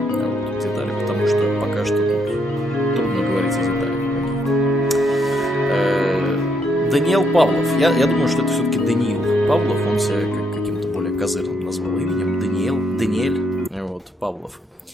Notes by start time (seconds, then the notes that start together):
Already playing: E3 G#3 B4
0.10 G#2 C3 D#4 C5
0.32 F#4
0.53 G#4
0.75 F4
0.97 F#4 A#4
1.18 G#4
1.41 D#4 C5
1.63 C4 A#4
1.85 D#4 G#4
2.06 G#4 C5
2.27 A#2 C#3 A#3 F4 A#4
2.49 D#4
2.71 C#4 G#4
2.93 D#4 A#4
3.15 D#4 C5
3.37 C#4
3.58 C#4 A#4
3.80 F4
4.02 C#4
4.24 A#3
4.45 C#3 G#3 C#4 E4 G#4
4.67 E4
4.89 G#4
5.12 E4
5.33 F#4
5.54 G#4
5.76 E4
5.98 C4
6.18 C#4 E4
6.41 F#4
6.61 B2 E3 G#3 E4 G#4
6.84 D#4
7.04 C#4
7.27 D#4
7.49 D#4
7.70 C#4
7.92 B3
8.14 D#4
8.36 C#4
8.58 B3
8.79 G#2 C3 D#4 A#4
9.01 F#4
9.23 G#4
9.45 F4
9.66 F#4
9.88 G#4
10.10 D#4
10.32 C4
10.54 D#4
10.76 G#4
10.96 F#2 C#4 F#4
11.19 G#4
11.41 F#4
11.63 C#4
11.85 C#4 F4
12.07 C#4 F#4
12.28 A#3
12.50 C#4
12.72 A#3
12.94 D#4
13.15 C#4 F#4
13.36 A#3
13.58 C4 F4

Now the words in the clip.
Вот, детали, потому что пока что тут трудно говорить о деталях каких-то. Э, Даниэл Павлов. Я, я думаю, что это все-таки Даниил Павлов. Он себя как, каким-то более козырным назвал именем. Даниэл, Даниэль вот, Павлов.